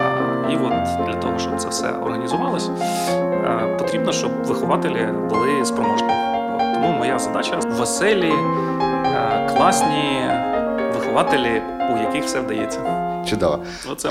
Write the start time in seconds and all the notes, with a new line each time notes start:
Already playing: C3 D5
0.19 A#3 C4 E4
0.44 A#3 C4 E4 E5
0.71 F2 F5
0.99 A3 C4 F4
1.24 A3 C4 F4
1.51 A3 C4 F4
1.78 A3 C4 F4
2.06 A3 C4 F4
2.31 F3 G#5
2.44 C4
2.56 G#3
2.69 C4
2.81 G#3 F5
2.96 G#4
3.07 F3 C#5
3.21 C4
3.32 G#3 C5
3.47 C4
3.59 G#3 C#5
3.73 G#4
3.84 E3 C5
3.97 C4
4.11 A#3
4.24 C4
4.37 A#3
4.50 G4
4.63 F3
4.75 C4
4.87 G#3
4.98 C4
5.11 G#3
5.23 F4
5.34 A#3 C6
5.48 C#4
5.61 A#3
5.72 C#4
5.83 A#3 A#5
5.97 F4
6.09 A#3 G5
6.23 C#4
6.33 A#3 F5
6.48 C#4
6.59 A#3 G5
6.73 F4
6.83 A3 F5
6.97 D#4
7.09 C4
7.23 D#4
7.34 C4
7.46 F4
7.58 A#3
7.71 C#4
7.83 A#3
7.96 C#4
8.09 A#3
8.21 G#4
8.31 E3 C6
8.44 C4
8.57 G4
8.68 C4
8.80 G4 G#5
8.93 C4
9.04 C#3 G5
9.19 C#4
9.31 A#3 F5
9.45 C#4
9.56 A#3 G5
9.70 A#4
9.81 C4 G#5
9.95 D#4
10.07 C4
10.19 D#4
10.30 C4 F5
10.43 G#4
10.53 A#3 D#5
10.67 C#4
10.78 G4 C#5
10.90 C#4
11.03 G4 C#5
11.16 C#4
11.27 C4 G#5
11.42 F4
11.55 C4
11.69 F4
11.80 C4 F5
11.94 G#4
12.05 C4 C5
12.19 E4
12.33 C4
12.46 E4
12.58 C4 E5
12.71 A#4
12.85 F3 F4 G#4 F5